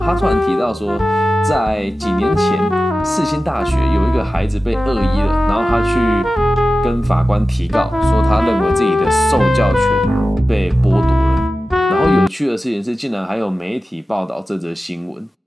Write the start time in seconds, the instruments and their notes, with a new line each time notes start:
Already playing: upright bass G#1
0.01 trumpet F4
0.21 trumpet G4
0.32 upright bass D#2
0.87 trumpet F4
0.99 upright bass G2, trumpet A4
1.53 muted upright bass stroke
1.66 upright bass D2
2.02 trumpet F4
2.21 trumpet G4
2.33 upright bass F#2, trumpet G#4
2.56 trumpet G#4
2.70 trumpet F#4
2.91 trumpet D#4
3.00 upright bass C#2
3.58 trumpet F4
3.68 upright bass C2, trumpet E4
4.22 upright bass A#1
4.34 upright bass G1
4.74 trumpet C4
4.95 trumpet C4
5.01 upright bass F1
5.16 trumpet D4
5.25 trumpet D#4
5.56 trumpet F4, muted upright bass stroke
5.69 upright bass G#1
6.24 trumpet A#4, muted upright bass stroke
6.36 upright bass E1, trumpet G#4
6.57 trumpet G#4
7.03 upright bass B1
7.69 upright bass A1, trumpet D4
7.92 trumpet E4
8.02 upright bass C2
8.36 upright bass D2, trumpet E4
8.60 trumpet G4
8.70 upright bass E2
9.04 upright bass D2, trumpet A4
9.37 upright bass C2, trumpet C5
9.70 upright bass G1, trumpet B4
10.03 upright bass G#1
10.37 upright bass C2
10.70 upright bass B1
10.92 trumpet E4
11.03 upright bass C2
11.37 upright bass D2
11.70 upright bass E2, trumpet F#4
11.94 trumpet G4
12.04 upright bass F#2